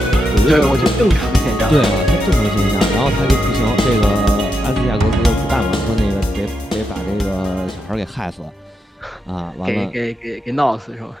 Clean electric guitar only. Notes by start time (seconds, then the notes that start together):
0.01 muted clean electric guitar stroke
0.13 F#3 B3 D#4 A#4
0.25 muted clean electric guitar stroke
0.37 muted clean electric guitar stroke
0.49 F#3 B3 D#4 A#4
0.62 F#3 B3 D#4 A#4
0.74 muted clean electric guitar stroke
0.98 muted clean electric guitar stroke
1.10 F#3 B3 D#4 A#4
1.22 muted clean electric guitar stroke
1.35 F#3 C#4 D#4 G#4
1.47 muted clean electric guitar stroke
1.59 F#3 C#4 D#4 G#4
1.71 F#3 C#4 D#4 G#4
1.84 muted clean electric guitar stroke
1.96 muted clean electric guitar stroke
2.08 F#3 C#4 D#4 G#4
2.20 muted clean electric guitar stroke
2.32 muted clean electric guitar stroke
2.44 F#3 C#4 D#4 G#4
2.57 F#3 C#4 D#4 G#4
2.69 muted clean electric guitar stroke
2.93 muted clean electric guitar stroke
3.05 F#3 C#4 D#4 G#4
3.17 muted clean electric guitar stroke
3.29 F#3 C#4 D#4 G#4
3.42 muted clean electric guitar stroke
3.53 F#3 C#4 D#4 G#4
3.66 F#3 C#4 D#4 G#4
3.78 muted clean electric guitar stroke
3.91 muted clean electric guitar stroke
4.02 F#3 C#4 D#4 G#4
4.15 muted clean electric guitar stroke
4.27 muted clean electric guitar stroke
4.39 F#3 C#4 D#4 G#4
4.51 F#3 C#4 D#4 G#4
4.64 muted clean electric guitar stroke
4.76 F#3 C#4 D#4 G#4
4.88 muted clean electric guitar stroke
5.00 muted clean electric guitar stroke
5.13 F#3 C#4 D#4 G#4
5.25 A#3 C#4 F4 A#4
5.37 muted clean electric guitar stroke
5.49 A#3 C#4 F4 A#4
5.61 A#3 C#4 F4 A#4
5.86 muted clean electric guitar stroke
5.98 A#3 C#4 F4 A#4
6.10 muted clean electric guitar stroke
6.23 muted clean electric guitar stroke
6.35 A#3 C#4 F4 A#4
6.47 A#3 C#4 F4 A#4
6.59 muted clean electric guitar stroke
6.83 muted clean electric guitar stroke
6.96 A#3 C#4 F4 A#4
7.08 muted clean electric guitar stroke
7.20 G#3 C4 F4 G#4
7.33 muted clean electric guitar stroke
7.45 G#3 C4 F4 G#4
7.57 G#3 C4 F4 G#4
7.81 muted clean electric guitar stroke
7.93 G#3 C4 F4 G#4
8.06 muted clean electric guitar stroke
8.18 G#3 C4 F4 G#4
8.30 muted clean electric guitar stroke
8.42 muted clean electric guitar stroke
8.54 G#3 C4 F4 G#4
8.78 muted clean electric guitar stroke
8.90 G#3 C4 F4 G#4
9.02 muted clean electric guitar stroke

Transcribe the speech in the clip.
我觉得我觉得正常现象。对啊，他正常现象，然后他就不行，这个阿斯提亚格斯就不干了，说那个得得把这个小孩给害死，啊，完了。给给给闹死是吧？